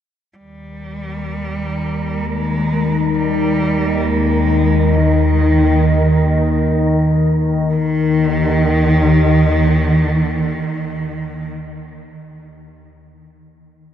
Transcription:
0.34 G3 A#4
0.39 D#2 D#3
2.26 G#3
3.15 G3
4.07 G#3
4.99 D#3
7.74 D#2 D#3

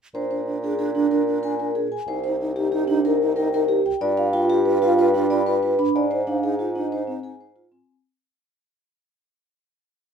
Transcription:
0.14 A#2 D4 C5
0.30 D4 C5
0.46 D4
0.62 D4 G#4
0.79 D4 G#4
0.95 D4
1.11 D4 A#4
1.27 D4
1.43 D4 A#4 G#5
1.59 D4 A#4
1.75 D4 G#4
1.92 G#5
2.07 C2 D#4 C5
2.24 D#4 C5
2.40 D#4
2.56 D#4 G4
2.72 D#4 G4
2.88 D4 D#4
3.05 D#4 A#4
3.21 D#4
3.36 D#4 A#4 G5
3.53 D#4 A#4
3.68 D#4 G4
3.86 G5
4.01 G2 F4 D5
4.17 F4 F5
4.33 F4 G5
4.49 F4 G4
4.65 F4 B4
4.82 F4 F5
4.98 F4 B4
5.14 D4 F4
5.30 F4 D5 B5
5.46 F4 B4
5.63 F4 B4
5.79 D4 B5
5.95 G#2 D#4 D5
6.11 D#4 C5
6.27 D4 D#4 F5
6.43 D#4 G#4
6.59 D#4 F4
6.75 D4 D#4 D#5
6.92 D#4 C5
7.07 C4 D#4
7.23 D#4 G#4 G#5
7.40 D#4 C5
7.56 D#4 F4
7.72 C4 G#5

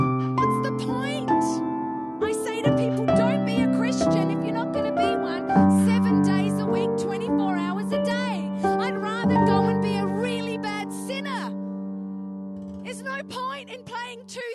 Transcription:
Already playing: C3 D6
0.38 A3 C6
0.88 C4
1.28 E4 A5
2.21 A4
2.64 C3 D5
3.08 E5
3.13 G3
3.57 C4
4.01 E5
4.06 E3
4.75 D5
4.97 F5
5.03 G4
5.49 G5
5.56 G2
6.10 D3
6.67 A#3
7.28 D4
7.92 D5
8.63 G4 G5
9.24 G2
9.29 D3
9.35 D4 A#5
9.42 G4
9.48 A#4
9.53 G5

